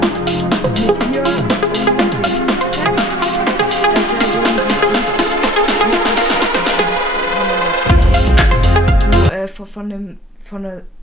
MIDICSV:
0, 0, Header, 1, 8, 480
1, 0, Start_track
1, 0, Key_signature, -4, "minor"
1, 0, Tempo, 491803
1, 24, Time_signature, 4, 2, 24, 8
1, 9069, End_track
2, 0, Start_track
2, 0, Title_t, "Synth arpeggio sound"
2, 0, Program_c, 0, 84
2, 23, Note_on_c, 0, 65, 101
2, 77, Note_off_c, 0, 65, 0
2, 263, Note_on_c, 0, 77, 76
2, 381, Note_off_c, 0, 77, 0
2, 503, Note_on_c, 0, 65, 82
2, 621, Note_off_c, 0, 65, 0
2, 626, Note_on_c, 0, 72, 74
2, 711, Note_off_c, 0, 72, 0
2, 867, Note_on_c, 0, 68, 102
2, 978, Note_off_c, 0, 68, 0
2, 983, Note_on_c, 0, 77, 99
2, 1037, Note_off_c, 0, 77, 0
2, 1223, Note_on_c, 0, 65, 79
2, 1341, Note_off_c, 0, 65, 0
2, 1464, Note_on_c, 0, 72, 78
2, 1553, Note_off_c, 0, 72, 0
2, 1587, Note_on_c, 0, 68, 101
2, 1671, Note_off_c, 0, 68, 0
2, 1826, Note_on_c, 0, 68, 102
2, 1938, Note_off_c, 0, 68, 0
2, 1942, Note_on_c, 0, 65, 100
2, 1997, Note_off_c, 0, 65, 0
2, 2184, Note_on_c, 0, 77, 75
2, 2302, Note_off_c, 0, 77, 0
2, 2423, Note_on_c, 0, 65, 79
2, 2541, Note_off_c, 0, 65, 0
2, 2547, Note_on_c, 0, 72, 79
2, 2631, Note_off_c, 0, 72, 0
2, 2787, Note_on_c, 0, 68, 106
2, 2899, Note_off_c, 0, 68, 0
2, 2904, Note_on_c, 0, 77, 99
2, 2957, Note_off_c, 0, 77, 0
2, 3143, Note_on_c, 0, 65, 75
2, 3261, Note_off_c, 0, 65, 0
2, 3384, Note_on_c, 0, 72, 84
2, 3473, Note_off_c, 0, 72, 0
2, 3507, Note_on_c, 0, 68, 103
2, 3591, Note_off_c, 0, 68, 0
2, 3748, Note_on_c, 0, 68, 107
2, 3859, Note_off_c, 0, 68, 0
2, 3865, Note_on_c, 0, 65, 102
2, 3918, Note_off_c, 0, 65, 0
2, 4105, Note_on_c, 0, 77, 79
2, 4222, Note_off_c, 0, 77, 0
2, 4345, Note_on_c, 0, 65, 83
2, 4462, Note_off_c, 0, 65, 0
2, 4468, Note_on_c, 0, 72, 82
2, 4552, Note_off_c, 0, 72, 0
2, 4708, Note_on_c, 0, 68, 101
2, 4819, Note_off_c, 0, 68, 0
2, 4825, Note_on_c, 0, 77, 103
2, 4878, Note_off_c, 0, 77, 0
2, 5066, Note_on_c, 0, 65, 73
2, 5183, Note_off_c, 0, 65, 0
2, 5305, Note_on_c, 0, 72, 84
2, 5393, Note_off_c, 0, 72, 0
2, 5429, Note_on_c, 0, 68, 106
2, 5512, Note_off_c, 0, 68, 0
2, 5668, Note_on_c, 0, 68, 107
2, 5779, Note_off_c, 0, 68, 0
2, 5784, Note_on_c, 0, 65, 106
2, 5838, Note_off_c, 0, 65, 0
2, 6025, Note_on_c, 0, 77, 76
2, 6142, Note_off_c, 0, 77, 0
2, 6265, Note_on_c, 0, 65, 83
2, 6382, Note_off_c, 0, 65, 0
2, 6388, Note_on_c, 0, 72, 76
2, 6472, Note_off_c, 0, 72, 0
2, 6628, Note_on_c, 0, 68, 107
2, 6739, Note_off_c, 0, 68, 0
2, 7705, Note_on_c, 0, 65, 104
2, 7705, Note_on_c, 0, 77, 68
2, 7758, Note_off_c, 0, 65, 0
2, 7758, Note_off_c, 0, 77, 0
2, 7945, Note_on_c, 0, 77, 81
2, 7945, Note_on_c, 0, 89, 53
2, 8062, Note_off_c, 0, 77, 0
2, 8062, Note_off_c, 0, 89, 0
2, 8185, Note_on_c, 0, 65, 80
2, 8185, Note_on_c, 0, 77, 55
2, 8302, Note_off_c, 0, 65, 0
2, 8302, Note_off_c, 0, 77, 0
2, 8308, Note_on_c, 0, 72, 80
2, 8308, Note_on_c, 0, 84, 55
2, 8392, Note_off_c, 0, 72, 0
2, 8392, Note_off_c, 0, 84, 0
2, 8548, Note_on_c, 0, 68, 106
2, 8548, Note_on_c, 0, 80, 74
2, 8659, Note_off_c, 0, 68, 0
2, 8659, Note_off_c, 0, 80, 0
2, 8665, Note_on_c, 0, 77, 100
2, 8665, Note_on_c, 0, 89, 68
2, 8718, Note_off_c, 0, 77, 0
2, 8718, Note_off_c, 0, 89, 0
2, 8905, Note_on_c, 0, 65, 79
2, 8905, Note_on_c, 0, 77, 53
2, 9022, Note_off_c, 0, 65, 0
2, 9022, Note_off_c, 0, 77, 0
2, 9069, End_track
3, 0, Start_track
3, 0, Title_t, "Analog synth pad"
3, 0, Program_c, 1, 89
3, 0, Note_on_c, 1, 56, 70
3, 24, Note_on_c, 1, 65, 88
3, 25, Note_on_c, 1, 41, 81
3, 25, Note_on_c, 1, 48, 71
3, 3826, Note_off_c, 1, 48, 0
3, 3826, Note_off_c, 1, 56, 0
3, 3827, Note_off_c, 1, 41, 0
3, 3864, Note_on_c, 1, 37, 81
3, 3864, Note_on_c, 1, 49, 75
3, 3864, Note_on_c, 1, 56, 75
3, 7665, Note_off_c, 1, 65, 0
3, 7666, Note_off_c, 1, 37, 0
3, 7666, Note_off_c, 1, 49, 0
3, 7666, Note_off_c, 1, 56, 0
3, 7705, Note_on_c, 1, 56, 84
3, 7705, Note_on_c, 1, 60, 73
3, 7706, Note_on_c, 1, 65, 90
3, 9069, Note_off_c, 1, 56, 0
3, 9069, Note_off_c, 1, 60, 0
3, 9069, Note_off_c, 1, 65, 0
3, 9069, End_track
4, 0, Start_track
4, 0, Title_t, "Synth drone"
4, 0, Program_c, 2, 95
4, 0, Note_on_c, 2, 41, 76
4, 0, Note_on_c, 2, 53, 73
4, 6744, Note_off_c, 2, 41, 0
4, 6745, Note_off_c, 2, 53, 0
4, 9069, End_track
5, 0, Start_track
5, 0, Title_t, "Analog synth bass"
5, 0, Program_c, 3, 38
5, 7705, Note_on_c, 3, 41, 94
5, 8031, Note_off_c, 3, 41, 0
5, 8069, Note_on_c, 3, 36, 79
5, 8163, Note_off_c, 3, 36, 0
5, 8426, Note_on_c, 3, 41, 97
5, 8751, Note_off_c, 3, 41, 0
5, 8906, Note_on_c, 3, 41, 91
5, 9069, Note_off_c, 3, 41, 0
5, 9069, End_track
6, 0, Start_track
6, 0, Title_t, "Riser"
6, 0, Program_c, 4, 103
6, 0, Note_on_c, 4, 60, 76
6, 7705, Note_off_c, 4, 60, 0
6, 9069, End_track
7, 0, Start_track
7, 0, Title_t, "Sub drop"
7, 0, Program_c, 5, 103
7, 7705, Note_on_c, 5, 60, 76
7, 9069, Note_off_c, 5, 60, 0
7, 9069, End_track
8, 0, Start_track
8, 0, Title_t, "Drums"
8, 23, Note_on_c, 9, 36, 113
8, 24, Note_on_c, 9, 38, 51
8, 24, Note_on_c, 9, 42, 63
8, 121, Note_off_c, 9, 36, 0
8, 122, Note_off_c, 9, 38, 0
8, 122, Note_off_c, 9, 42, 0
8, 147, Note_on_c, 9, 42, 40
8, 245, Note_off_c, 9, 42, 0
8, 263, Note_on_c, 9, 46, 100
8, 361, Note_off_c, 9, 46, 0
8, 388, Note_on_c, 9, 42, 42
8, 486, Note_off_c, 9, 42, 0
8, 503, Note_on_c, 9, 36, 117
8, 503, Note_on_c, 9, 38, 54
8, 503, Note_on_c, 9, 42, 64
8, 601, Note_off_c, 9, 36, 0
8, 601, Note_off_c, 9, 38, 0
8, 601, Note_off_c, 9, 42, 0
8, 628, Note_on_c, 9, 42, 40
8, 628, Note_on_c, 9, 45, 91
8, 726, Note_off_c, 9, 42, 0
8, 726, Note_off_c, 9, 45, 0
8, 743, Note_on_c, 9, 46, 98
8, 841, Note_off_c, 9, 46, 0
8, 868, Note_on_c, 9, 42, 40
8, 965, Note_off_c, 9, 42, 0
8, 983, Note_on_c, 9, 36, 116
8, 983, Note_on_c, 9, 38, 52
8, 983, Note_on_c, 9, 42, 62
8, 1080, Note_off_c, 9, 38, 0
8, 1080, Note_off_c, 9, 42, 0
8, 1081, Note_off_c, 9, 36, 0
8, 1107, Note_on_c, 9, 42, 44
8, 1205, Note_off_c, 9, 42, 0
8, 1223, Note_on_c, 9, 46, 96
8, 1321, Note_off_c, 9, 46, 0
8, 1347, Note_on_c, 9, 42, 43
8, 1347, Note_on_c, 9, 45, 96
8, 1445, Note_off_c, 9, 42, 0
8, 1445, Note_off_c, 9, 45, 0
8, 1463, Note_on_c, 9, 36, 116
8, 1463, Note_on_c, 9, 38, 57
8, 1463, Note_on_c, 9, 42, 65
8, 1560, Note_off_c, 9, 38, 0
8, 1560, Note_off_c, 9, 42, 0
8, 1561, Note_off_c, 9, 36, 0
8, 1587, Note_on_c, 9, 42, 41
8, 1684, Note_off_c, 9, 42, 0
8, 1703, Note_on_c, 9, 46, 109
8, 1801, Note_off_c, 9, 46, 0
8, 1827, Note_on_c, 9, 42, 42
8, 1924, Note_off_c, 9, 42, 0
8, 1944, Note_on_c, 9, 36, 108
8, 1944, Note_on_c, 9, 38, 63
8, 1944, Note_on_c, 9, 42, 67
8, 2041, Note_off_c, 9, 36, 0
8, 2041, Note_off_c, 9, 38, 0
8, 2041, Note_off_c, 9, 42, 0
8, 2068, Note_on_c, 9, 42, 43
8, 2068, Note_on_c, 9, 45, 92
8, 2165, Note_off_c, 9, 42, 0
8, 2165, Note_off_c, 9, 45, 0
8, 2184, Note_on_c, 9, 46, 101
8, 2281, Note_off_c, 9, 46, 0
8, 2308, Note_on_c, 9, 42, 42
8, 2405, Note_off_c, 9, 42, 0
8, 2423, Note_on_c, 9, 36, 116
8, 2424, Note_on_c, 9, 38, 62
8, 2424, Note_on_c, 9, 42, 67
8, 2521, Note_off_c, 9, 36, 0
8, 2522, Note_off_c, 9, 38, 0
8, 2522, Note_off_c, 9, 42, 0
8, 2548, Note_on_c, 9, 42, 45
8, 2646, Note_off_c, 9, 42, 0
8, 2663, Note_on_c, 9, 46, 96
8, 2761, Note_off_c, 9, 46, 0
8, 2789, Note_on_c, 9, 42, 42
8, 2789, Note_on_c, 9, 45, 92
8, 2887, Note_off_c, 9, 42, 0
8, 2887, Note_off_c, 9, 45, 0
8, 2903, Note_on_c, 9, 36, 112
8, 2904, Note_on_c, 9, 38, 65
8, 2904, Note_on_c, 9, 42, 65
8, 3001, Note_off_c, 9, 36, 0
8, 3002, Note_off_c, 9, 38, 0
8, 3002, Note_off_c, 9, 42, 0
8, 3029, Note_on_c, 9, 42, 43
8, 3127, Note_off_c, 9, 42, 0
8, 3146, Note_on_c, 9, 46, 93
8, 3243, Note_off_c, 9, 46, 0
8, 3269, Note_on_c, 9, 42, 42
8, 3366, Note_off_c, 9, 42, 0
8, 3383, Note_on_c, 9, 36, 117
8, 3385, Note_on_c, 9, 38, 70
8, 3385, Note_on_c, 9, 42, 70
8, 3481, Note_off_c, 9, 36, 0
8, 3482, Note_off_c, 9, 38, 0
8, 3482, Note_off_c, 9, 42, 0
8, 3509, Note_on_c, 9, 42, 42
8, 3509, Note_on_c, 9, 45, 93
8, 3607, Note_off_c, 9, 42, 0
8, 3607, Note_off_c, 9, 45, 0
8, 3624, Note_on_c, 9, 46, 104
8, 3722, Note_off_c, 9, 46, 0
8, 3748, Note_on_c, 9, 42, 44
8, 3846, Note_off_c, 9, 42, 0
8, 3863, Note_on_c, 9, 36, 110
8, 3864, Note_on_c, 9, 38, 77
8, 3864, Note_on_c, 9, 42, 72
8, 3961, Note_off_c, 9, 36, 0
8, 3962, Note_off_c, 9, 38, 0
8, 3962, Note_off_c, 9, 42, 0
8, 3988, Note_on_c, 9, 42, 44
8, 4086, Note_off_c, 9, 42, 0
8, 4104, Note_on_c, 9, 38, 77
8, 4104, Note_on_c, 9, 46, 102
8, 4201, Note_off_c, 9, 38, 0
8, 4201, Note_off_c, 9, 46, 0
8, 4228, Note_on_c, 9, 42, 46
8, 4228, Note_on_c, 9, 45, 88
8, 4326, Note_off_c, 9, 42, 0
8, 4326, Note_off_c, 9, 45, 0
8, 4343, Note_on_c, 9, 36, 111
8, 4344, Note_on_c, 9, 38, 84
8, 4344, Note_on_c, 9, 42, 72
8, 4441, Note_off_c, 9, 36, 0
8, 4442, Note_off_c, 9, 38, 0
8, 4442, Note_off_c, 9, 42, 0
8, 4468, Note_on_c, 9, 42, 45
8, 4565, Note_off_c, 9, 42, 0
8, 4584, Note_on_c, 9, 38, 77
8, 4584, Note_on_c, 9, 46, 104
8, 4681, Note_off_c, 9, 38, 0
8, 4681, Note_off_c, 9, 46, 0
8, 4708, Note_on_c, 9, 42, 44
8, 4805, Note_off_c, 9, 42, 0
8, 4823, Note_on_c, 9, 36, 117
8, 4824, Note_on_c, 9, 38, 84
8, 4824, Note_on_c, 9, 42, 67
8, 4921, Note_off_c, 9, 36, 0
8, 4922, Note_off_c, 9, 38, 0
8, 4922, Note_off_c, 9, 42, 0
8, 4948, Note_on_c, 9, 42, 47
8, 4948, Note_on_c, 9, 45, 93
8, 5045, Note_off_c, 9, 42, 0
8, 5045, Note_off_c, 9, 45, 0
8, 5065, Note_on_c, 9, 38, 80
8, 5065, Note_on_c, 9, 46, 99
8, 5162, Note_off_c, 9, 38, 0
8, 5162, Note_off_c, 9, 46, 0
8, 5188, Note_on_c, 9, 42, 45
8, 5285, Note_off_c, 9, 42, 0
8, 5303, Note_on_c, 9, 38, 89
8, 5303, Note_on_c, 9, 42, 69
8, 5304, Note_on_c, 9, 36, 114
8, 5401, Note_off_c, 9, 36, 0
8, 5401, Note_off_c, 9, 38, 0
8, 5401, Note_off_c, 9, 42, 0
8, 5428, Note_on_c, 9, 42, 45
8, 5526, Note_off_c, 9, 42, 0
8, 5544, Note_on_c, 9, 38, 89
8, 5544, Note_on_c, 9, 46, 103
8, 5642, Note_off_c, 9, 38, 0
8, 5642, Note_off_c, 9, 46, 0
8, 5668, Note_on_c, 9, 42, 45
8, 5668, Note_on_c, 9, 45, 94
8, 5765, Note_off_c, 9, 42, 0
8, 5765, Note_off_c, 9, 45, 0
8, 5783, Note_on_c, 9, 38, 98
8, 5783, Note_on_c, 9, 42, 73
8, 5784, Note_on_c, 9, 36, 112
8, 5881, Note_off_c, 9, 36, 0
8, 5881, Note_off_c, 9, 38, 0
8, 5881, Note_off_c, 9, 42, 0
8, 5907, Note_on_c, 9, 38, 84
8, 5907, Note_on_c, 9, 42, 45
8, 6005, Note_off_c, 9, 38, 0
8, 6005, Note_off_c, 9, 42, 0
8, 6024, Note_on_c, 9, 38, 94
8, 6024, Note_on_c, 9, 46, 105
8, 6121, Note_off_c, 9, 38, 0
8, 6121, Note_off_c, 9, 46, 0
8, 6148, Note_on_c, 9, 38, 83
8, 6148, Note_on_c, 9, 42, 46
8, 6245, Note_off_c, 9, 38, 0
8, 6245, Note_off_c, 9, 42, 0
8, 6264, Note_on_c, 9, 36, 119
8, 6264, Note_on_c, 9, 38, 102
8, 6264, Note_on_c, 9, 42, 74
8, 6361, Note_off_c, 9, 36, 0
8, 6362, Note_off_c, 9, 38, 0
8, 6362, Note_off_c, 9, 42, 0
8, 6387, Note_on_c, 9, 38, 86
8, 6387, Note_on_c, 9, 42, 49
8, 6387, Note_on_c, 9, 45, 91
8, 6485, Note_off_c, 9, 38, 0
8, 6485, Note_off_c, 9, 42, 0
8, 6485, Note_off_c, 9, 45, 0
8, 6504, Note_on_c, 9, 38, 95
8, 6504, Note_on_c, 9, 46, 102
8, 6601, Note_off_c, 9, 38, 0
8, 6601, Note_off_c, 9, 46, 0
8, 6627, Note_on_c, 9, 38, 85
8, 6627, Note_on_c, 9, 42, 47
8, 6725, Note_off_c, 9, 38, 0
8, 6725, Note_off_c, 9, 42, 0
8, 7705, Note_on_c, 9, 36, 118
8, 7706, Note_on_c, 9, 42, 75
8, 7706, Note_on_c, 9, 49, 109
8, 7803, Note_off_c, 9, 36, 0
8, 7803, Note_off_c, 9, 42, 0
8, 7803, Note_off_c, 9, 49, 0
8, 7829, Note_on_c, 9, 42, 44
8, 7926, Note_off_c, 9, 42, 0
8, 7945, Note_on_c, 9, 46, 109
8, 8043, Note_off_c, 9, 46, 0
8, 8070, Note_on_c, 9, 42, 46
8, 8168, Note_off_c, 9, 42, 0
8, 8185, Note_on_c, 9, 36, 121
8, 8186, Note_on_c, 9, 39, 117
8, 8186, Note_on_c, 9, 42, 73
8, 8283, Note_off_c, 9, 36, 0
8, 8284, Note_off_c, 9, 39, 0
8, 8284, Note_off_c, 9, 42, 0
8, 8310, Note_on_c, 9, 42, 46
8, 8310, Note_on_c, 9, 45, 86
8, 8408, Note_off_c, 9, 42, 0
8, 8408, Note_off_c, 9, 45, 0
8, 8426, Note_on_c, 9, 46, 101
8, 8524, Note_off_c, 9, 46, 0
8, 8550, Note_on_c, 9, 42, 44
8, 8648, Note_off_c, 9, 42, 0
8, 8665, Note_on_c, 9, 36, 122
8, 8667, Note_on_c, 9, 42, 70
8, 8763, Note_off_c, 9, 36, 0
8, 8764, Note_off_c, 9, 42, 0
8, 8790, Note_on_c, 9, 42, 49
8, 8887, Note_off_c, 9, 42, 0
8, 8905, Note_on_c, 9, 46, 103
8, 9003, Note_off_c, 9, 46, 0
8, 9029, Note_on_c, 9, 45, 85
8, 9029, Note_on_c, 9, 46, 59
8, 9069, Note_off_c, 9, 45, 0
8, 9069, Note_off_c, 9, 46, 0
8, 9069, End_track
0, 0, End_of_file